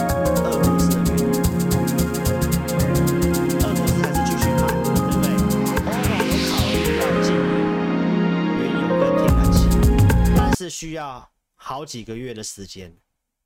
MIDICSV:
0, 0, Header, 1, 7, 480
1, 0, Start_track
1, 0, Key_signature, -5, "minor"
1, 0, Tempo, 540541
1, 567, Time_signature, 4, 2, 24, 8
1, 9367, End_track
2, 0, Start_track
2, 0, Title_t, "Ambient pad"
2, 0, Program_c, 0, 92
2, 0, Note_on_c, 0, 58, 79
2, 0, Note_on_c, 0, 63, 70
2, 0, Note_on_c, 0, 65, 75
2, 0, Note_on_c, 0, 68, 73
2, 0, Note_on_c, 0, 73, 90
2, 529, Note_off_c, 0, 63, 0
2, 547, Note_off_c, 0, 73, 0
2, 566, Note_on_c, 0, 49, 73
2, 567, Note_on_c, 0, 72, 90
2, 4371, Note_off_c, 0, 49, 0
2, 4371, Note_off_c, 0, 58, 0
2, 4371, Note_off_c, 0, 68, 0
2, 4372, Note_off_c, 0, 65, 0
2, 4403, Note_on_c, 0, 56, 82
2, 4404, Note_on_c, 0, 63, 75
2, 4404, Note_on_c, 0, 66, 77
2, 4405, Note_on_c, 0, 60, 74
2, 6291, Note_off_c, 0, 72, 0
2, 6306, Note_off_c, 0, 66, 0
2, 6307, Note_off_c, 0, 60, 0
2, 6325, Note_on_c, 0, 61, 74
2, 6325, Note_on_c, 0, 65, 78
2, 6325, Note_on_c, 0, 70, 89
2, 8209, Note_off_c, 0, 56, 0
2, 8210, Note_off_c, 0, 63, 0
2, 8226, Note_off_c, 0, 61, 0
2, 8226, Note_off_c, 0, 65, 0
2, 8226, Note_off_c, 0, 70, 0
2, 8245, Note_on_c, 0, 49, 82
2, 8245, Note_on_c, 0, 72, 81
2, 8245, Note_on_c, 0, 80, 89
2, 8246, Note_on_c, 0, 70, 74
2, 9367, Note_off_c, 0, 49, 0
2, 9367, Note_off_c, 0, 70, 0
2, 9367, Note_off_c, 0, 72, 0
2, 9367, Note_off_c, 0, 80, 0
2, 9367, End_track
3, 0, Start_track
3, 0, Title_t, "Tine electric piano"
3, 0, Program_c, 1, 4
3, 0, Control_c, 1, 64, 127
3, 0, Note_on_c, 1, 53, 75
3, 0, Note_on_c, 1, 58, 67
3, 0, Note_on_c, 1, 61, 68
3, 0, Note_on_c, 1, 63, 68
3, 0, Note_on_c, 1, 68, 78
3, 0, Note_on_c, 1, 73, 66
3, 0, Note_on_c, 1, 75, 71
3, 0, Note_on_c, 1, 77, 58
3, 86, Note_off_c, 1, 73, 0
3, 86, Note_on_c, 1, 73, 70
3, 86, Note_on_c, 1, 80, 68
3, 218, Note_off_c, 1, 73, 0
3, 226, Note_on_c, 1, 72, 68
3, 321, Note_off_c, 1, 72, 0
3, 327, Note_on_c, 1, 70, 70
3, 459, Note_off_c, 1, 70, 0
3, 467, Note_off_c, 1, 68, 0
3, 467, Note_on_c, 1, 68, 66
3, 517, Note_off_c, 1, 53, 0
3, 524, Note_off_c, 1, 58, 0
3, 531, Note_off_c, 1, 61, 0
3, 533, Note_off_c, 1, 80, 0
3, 538, Note_off_c, 1, 63, 0
3, 540, Note_on_c, 1, 53, 75
3, 553, Note_on_c, 1, 58, 66
3, 568, Note_on_c, 1, 60, 66
3, 579, Control_c, 1, 64, 0
3, 581, Note_on_c, 1, 61, 64
3, 583, Note_off_c, 1, 77, 0
3, 585, Note_off_c, 1, 75, 0
3, 586, Note_off_c, 1, 68, 0
3, 596, Note_on_c, 1, 68, 77
3, 730, Control_c, 1, 64, 127
3, 2437, Note_off_c, 1, 53, 0
3, 2444, Note_off_c, 1, 58, 0
3, 2451, Note_off_c, 1, 60, 0
3, 2458, Note_off_c, 1, 61, 0
3, 2460, Note_on_c, 1, 53, 72
3, 2466, Note_off_c, 1, 68, 0
3, 2474, Note_on_c, 1, 58, 67
3, 2488, Note_on_c, 1, 60, 68
3, 2503, Note_on_c, 1, 61, 69
3, 2517, Note_on_c, 1, 63, 63
3, 2568, Note_off_c, 1, 63, 0
3, 2575, Note_on_c, 1, 65, 81
3, 3686, Note_on_c, 1, 80, 69
3, 3884, Note_off_c, 1, 53, 0
3, 3891, Note_off_c, 1, 58, 0
3, 3898, Note_off_c, 1, 60, 0
3, 3906, Note_off_c, 1, 61, 0
3, 3909, Note_off_c, 1, 80, 0
3, 3925, Note_on_c, 1, 72, 63
3, 3925, Note_on_c, 1, 82, 72
3, 3943, Note_off_c, 1, 65, 0
3, 4058, Note_off_c, 1, 72, 0
3, 4066, Note_on_c, 1, 70, 67
3, 4161, Note_off_c, 1, 70, 0
3, 4167, Note_on_c, 1, 67, 74
3, 4299, Note_off_c, 1, 67, 0
3, 4304, Note_on_c, 1, 68, 65
3, 4372, Note_off_c, 1, 82, 0
3, 4377, Note_on_c, 1, 54, 73
3, 4391, Note_on_c, 1, 56, 70
3, 4406, Note_on_c, 1, 60, 70
3, 4419, Control_c, 1, 64, 0
3, 4419, Note_on_c, 1, 63, 68
3, 4423, Note_off_c, 1, 68, 0
3, 4434, Note_on_c, 1, 68, 80
3, 4568, Control_c, 1, 64, 127
3, 5596, Note_off_c, 1, 68, 0
3, 5986, Note_on_c, 1, 68, 61
3, 6082, Note_off_c, 1, 68, 0
3, 6087, Note_on_c, 1, 70, 75
3, 6219, Note_off_c, 1, 70, 0
3, 6225, Note_on_c, 1, 72, 66
3, 6276, Note_off_c, 1, 54, 0
3, 6283, Note_off_c, 1, 56, 0
3, 6291, Note_off_c, 1, 60, 0
3, 6297, Note_off_c, 1, 63, 0
3, 6300, Note_on_c, 1, 53, 77
3, 6314, Note_on_c, 1, 58, 70
3, 6327, Note_on_c, 1, 61, 70
3, 6337, Control_c, 1, 64, 0
3, 6342, Note_on_c, 1, 63, 68
3, 6357, Note_on_c, 1, 68, 84
3, 6453, Note_off_c, 1, 72, 0
3, 6491, Control_c, 1, 64, 127
3, 7768, Note_on_c, 1, 70, 66
3, 7899, Note_off_c, 1, 70, 0
3, 7906, Note_on_c, 1, 72, 67
3, 8001, Note_off_c, 1, 72, 0
3, 8006, Note_on_c, 1, 73, 71
3, 8138, Note_off_c, 1, 73, 0
3, 8144, Note_on_c, 1, 75, 67
3, 8198, Note_off_c, 1, 53, 0
3, 8204, Note_off_c, 1, 58, 0
3, 8211, Note_off_c, 1, 61, 0
3, 8219, Note_off_c, 1, 63, 0
3, 8226, Note_off_c, 1, 68, 0
3, 8232, Note_on_c, 1, 53, 94
3, 8239, Note_on_c, 1, 58, 85
3, 8245, Note_on_c, 1, 60, 80
3, 8254, Note_on_c, 1, 61, 84
3, 8257, Control_c, 1, 64, 0
3, 8260, Note_on_c, 1, 68, 101
3, 8373, Note_off_c, 1, 75, 0
3, 8436, Control_c, 1, 64, 127
3, 9015, Note_off_c, 1, 53, 0
3, 9018, Note_off_c, 1, 58, 0
3, 9021, Note_off_c, 1, 60, 0
3, 9026, Note_off_c, 1, 61, 0
3, 9029, Note_off_c, 1, 68, 0
3, 9193, Note_on_c, 1, 53, 88
3, 9201, Note_on_c, 1, 58, 83
3, 9207, Note_on_c, 1, 60, 78
3, 9215, Note_on_c, 1, 61, 82
3, 9222, Note_on_c, 1, 68, 99
3, 9367, Note_off_c, 1, 53, 0
3, 9367, Note_off_c, 1, 58, 0
3, 9367, Note_off_c, 1, 60, 0
3, 9367, Note_off_c, 1, 61, 0
3, 9367, Note_off_c, 1, 68, 0
3, 9367, End_track
4, 0, Start_track
4, 0, Title_t, "Log drum bass"
4, 0, Program_c, 2, 39
4, 8247, Note_on_c, 2, 34, 107
4, 8456, Note_off_c, 2, 34, 0
4, 8486, Note_on_c, 2, 34, 107
4, 8904, Note_off_c, 2, 34, 0
4, 8967, Note_on_c, 2, 34, 106
4, 9176, Note_off_c, 2, 34, 0
4, 9208, Note_on_c, 2, 32, 96
4, 9329, Note_off_c, 2, 32, 0
4, 9367, End_track
5, 0, Start_track
5, 0, Title_t, "Impact"
5, 0, Program_c, 3, 103
5, 8247, Note_on_c, 3, 60, 90
5, 9367, Note_off_c, 3, 60, 0
5, 9367, End_track
6, 0, Start_track
6, 0, Title_t, "Noise sweep"
6, 0, Program_c, 4, 103
6, 4405, Note_on_c, 4, 60, 82
6, 7286, Note_off_c, 4, 60, 0
6, 9367, End_track
7, 0, Start_track
7, 0, Title_t, "Drums"
7, 84, Note_on_c, 9, 82, 76
7, 85, Note_on_c, 9, 63, 47
7, 85, Note_on_c, 9, 64, 68
7, 172, Note_off_c, 9, 82, 0
7, 173, Note_off_c, 9, 63, 0
7, 173, Note_off_c, 9, 64, 0
7, 224, Note_on_c, 9, 63, 65
7, 229, Note_on_c, 9, 82, 45
7, 313, Note_off_c, 9, 63, 0
7, 318, Note_off_c, 9, 82, 0
7, 321, Note_on_c, 9, 82, 92
7, 324, Note_on_c, 9, 63, 62
7, 410, Note_off_c, 9, 82, 0
7, 413, Note_off_c, 9, 63, 0
7, 464, Note_on_c, 9, 82, 51
7, 553, Note_off_c, 9, 82, 0
7, 564, Note_on_c, 9, 64, 69
7, 566, Note_on_c, 9, 82, 77
7, 653, Note_off_c, 9, 64, 0
7, 655, Note_off_c, 9, 82, 0
7, 702, Note_on_c, 9, 82, 53
7, 705, Note_on_c, 9, 63, 66
7, 791, Note_off_c, 9, 82, 0
7, 794, Note_off_c, 9, 63, 0
7, 809, Note_on_c, 9, 82, 96
7, 898, Note_off_c, 9, 82, 0
7, 940, Note_on_c, 9, 82, 52
7, 942, Note_on_c, 9, 63, 68
7, 1029, Note_off_c, 9, 82, 0
7, 1031, Note_off_c, 9, 63, 0
7, 1048, Note_on_c, 9, 82, 63
7, 1137, Note_off_c, 9, 82, 0
7, 1187, Note_on_c, 9, 82, 55
7, 1276, Note_off_c, 9, 82, 0
7, 1283, Note_on_c, 9, 63, 73
7, 1283, Note_on_c, 9, 64, 79
7, 1283, Note_on_c, 9, 82, 95
7, 1371, Note_off_c, 9, 63, 0
7, 1371, Note_off_c, 9, 64, 0
7, 1372, Note_off_c, 9, 82, 0
7, 1421, Note_on_c, 9, 82, 46
7, 1510, Note_off_c, 9, 82, 0
7, 1522, Note_on_c, 9, 82, 80
7, 1524, Note_on_c, 9, 64, 69
7, 1611, Note_off_c, 9, 82, 0
7, 1613, Note_off_c, 9, 64, 0
7, 1668, Note_on_c, 9, 82, 52
7, 1757, Note_off_c, 9, 82, 0
7, 1765, Note_on_c, 9, 82, 78
7, 1766, Note_on_c, 9, 63, 70
7, 1853, Note_off_c, 9, 82, 0
7, 1854, Note_off_c, 9, 63, 0
7, 1905, Note_on_c, 9, 82, 51
7, 1994, Note_off_c, 9, 82, 0
7, 2003, Note_on_c, 9, 82, 73
7, 2004, Note_on_c, 9, 64, 67
7, 2092, Note_off_c, 9, 82, 0
7, 2093, Note_off_c, 9, 64, 0
7, 2146, Note_on_c, 9, 63, 67
7, 2149, Note_on_c, 9, 82, 48
7, 2235, Note_off_c, 9, 63, 0
7, 2238, Note_off_c, 9, 82, 0
7, 2242, Note_on_c, 9, 82, 94
7, 2246, Note_on_c, 9, 63, 62
7, 2331, Note_off_c, 9, 82, 0
7, 2335, Note_off_c, 9, 63, 0
7, 2384, Note_on_c, 9, 82, 53
7, 2473, Note_off_c, 9, 82, 0
7, 2482, Note_on_c, 9, 64, 67
7, 2485, Note_on_c, 9, 82, 74
7, 2571, Note_off_c, 9, 64, 0
7, 2574, Note_off_c, 9, 82, 0
7, 2621, Note_on_c, 9, 63, 67
7, 2622, Note_on_c, 9, 82, 52
7, 2710, Note_off_c, 9, 63, 0
7, 2711, Note_off_c, 9, 82, 0
7, 2731, Note_on_c, 9, 82, 90
7, 2819, Note_off_c, 9, 82, 0
7, 2861, Note_on_c, 9, 82, 51
7, 2862, Note_on_c, 9, 63, 69
7, 2950, Note_off_c, 9, 82, 0
7, 2951, Note_off_c, 9, 63, 0
7, 2968, Note_on_c, 9, 82, 64
7, 3057, Note_off_c, 9, 82, 0
7, 3108, Note_on_c, 9, 82, 53
7, 3197, Note_off_c, 9, 82, 0
7, 3201, Note_on_c, 9, 63, 76
7, 3201, Note_on_c, 9, 64, 75
7, 3202, Note_on_c, 9, 82, 90
7, 3290, Note_off_c, 9, 63, 0
7, 3290, Note_off_c, 9, 64, 0
7, 3291, Note_off_c, 9, 82, 0
7, 3339, Note_on_c, 9, 82, 43
7, 3427, Note_off_c, 9, 82, 0
7, 3441, Note_on_c, 9, 82, 82
7, 3442, Note_on_c, 9, 64, 74
7, 3530, Note_off_c, 9, 82, 0
7, 3531, Note_off_c, 9, 64, 0
7, 3585, Note_on_c, 9, 37, 81
7, 3589, Note_on_c, 9, 82, 51
7, 3674, Note_off_c, 9, 37, 0
7, 3677, Note_off_c, 9, 82, 0
7, 3681, Note_on_c, 9, 63, 68
7, 3684, Note_on_c, 9, 82, 79
7, 3770, Note_off_c, 9, 63, 0
7, 3772, Note_off_c, 9, 82, 0
7, 3824, Note_on_c, 9, 82, 51
7, 3913, Note_off_c, 9, 82, 0
7, 3922, Note_on_c, 9, 82, 76
7, 3925, Note_on_c, 9, 64, 67
7, 4011, Note_off_c, 9, 82, 0
7, 4013, Note_off_c, 9, 64, 0
7, 4067, Note_on_c, 9, 63, 65
7, 4069, Note_on_c, 9, 82, 44
7, 4155, Note_off_c, 9, 63, 0
7, 4158, Note_off_c, 9, 82, 0
7, 4163, Note_on_c, 9, 82, 92
7, 4165, Note_on_c, 9, 37, 86
7, 4166, Note_on_c, 9, 63, 61
7, 4251, Note_off_c, 9, 82, 0
7, 4254, Note_off_c, 9, 37, 0
7, 4255, Note_off_c, 9, 63, 0
7, 4305, Note_on_c, 9, 82, 55
7, 4394, Note_off_c, 9, 82, 0
7, 4405, Note_on_c, 9, 64, 68
7, 4405, Note_on_c, 9, 82, 74
7, 4493, Note_off_c, 9, 64, 0
7, 4494, Note_off_c, 9, 82, 0
7, 4544, Note_on_c, 9, 82, 52
7, 4545, Note_on_c, 9, 63, 65
7, 4633, Note_off_c, 9, 82, 0
7, 4634, Note_off_c, 9, 63, 0
7, 4650, Note_on_c, 9, 82, 97
7, 4739, Note_off_c, 9, 82, 0
7, 4780, Note_on_c, 9, 82, 54
7, 4784, Note_on_c, 9, 63, 71
7, 4868, Note_off_c, 9, 82, 0
7, 4873, Note_off_c, 9, 63, 0
7, 4889, Note_on_c, 9, 82, 61
7, 4978, Note_off_c, 9, 82, 0
7, 5029, Note_on_c, 9, 82, 55
7, 5118, Note_off_c, 9, 82, 0
7, 5125, Note_on_c, 9, 37, 86
7, 5125, Note_on_c, 9, 63, 75
7, 5125, Note_on_c, 9, 64, 76
7, 5125, Note_on_c, 9, 82, 94
7, 5214, Note_off_c, 9, 37, 0
7, 5214, Note_off_c, 9, 63, 0
7, 5214, Note_off_c, 9, 64, 0
7, 5214, Note_off_c, 9, 82, 0
7, 5261, Note_on_c, 9, 82, 46
7, 5349, Note_off_c, 9, 82, 0
7, 5364, Note_on_c, 9, 82, 80
7, 5367, Note_on_c, 9, 64, 76
7, 5452, Note_off_c, 9, 82, 0
7, 5456, Note_off_c, 9, 64, 0
7, 5505, Note_on_c, 9, 37, 80
7, 5508, Note_on_c, 9, 82, 52
7, 5593, Note_off_c, 9, 37, 0
7, 5597, Note_off_c, 9, 82, 0
7, 5605, Note_on_c, 9, 63, 67
7, 5606, Note_on_c, 9, 82, 80
7, 5694, Note_off_c, 9, 63, 0
7, 5694, Note_off_c, 9, 82, 0
7, 5745, Note_on_c, 9, 82, 53
7, 5834, Note_off_c, 9, 82, 0
7, 5842, Note_on_c, 9, 82, 72
7, 5847, Note_on_c, 9, 64, 69
7, 5931, Note_off_c, 9, 82, 0
7, 5936, Note_off_c, 9, 64, 0
7, 5988, Note_on_c, 9, 63, 65
7, 5990, Note_on_c, 9, 82, 47
7, 6076, Note_off_c, 9, 63, 0
7, 6079, Note_off_c, 9, 82, 0
7, 6083, Note_on_c, 9, 82, 93
7, 6089, Note_on_c, 9, 63, 63
7, 6172, Note_off_c, 9, 82, 0
7, 6178, Note_off_c, 9, 63, 0
7, 6226, Note_on_c, 9, 82, 53
7, 6315, Note_off_c, 9, 82, 0
7, 8247, Note_on_c, 9, 36, 126
7, 8247, Note_on_c, 9, 82, 82
7, 8336, Note_off_c, 9, 36, 0
7, 8336, Note_off_c, 9, 82, 0
7, 8386, Note_on_c, 9, 45, 63
7, 8386, Note_on_c, 9, 82, 57
7, 8474, Note_off_c, 9, 45, 0
7, 8475, Note_off_c, 9, 82, 0
7, 8494, Note_on_c, 9, 82, 104
7, 8583, Note_off_c, 9, 82, 0
7, 8624, Note_on_c, 9, 82, 55
7, 8713, Note_off_c, 9, 82, 0
7, 8728, Note_on_c, 9, 36, 94
7, 8732, Note_on_c, 9, 82, 72
7, 8817, Note_off_c, 9, 36, 0
7, 8821, Note_off_c, 9, 82, 0
7, 8867, Note_on_c, 9, 45, 113
7, 8873, Note_on_c, 9, 82, 58
7, 8955, Note_off_c, 9, 45, 0
7, 8961, Note_off_c, 9, 82, 0
7, 8968, Note_on_c, 9, 37, 93
7, 8968, Note_on_c, 9, 82, 102
7, 9057, Note_off_c, 9, 37, 0
7, 9057, Note_off_c, 9, 82, 0
7, 9104, Note_on_c, 9, 82, 49
7, 9193, Note_off_c, 9, 82, 0
7, 9205, Note_on_c, 9, 82, 88
7, 9208, Note_on_c, 9, 36, 115
7, 9294, Note_off_c, 9, 82, 0
7, 9297, Note_off_c, 9, 36, 0
7, 9367, End_track
0, 0, End_of_file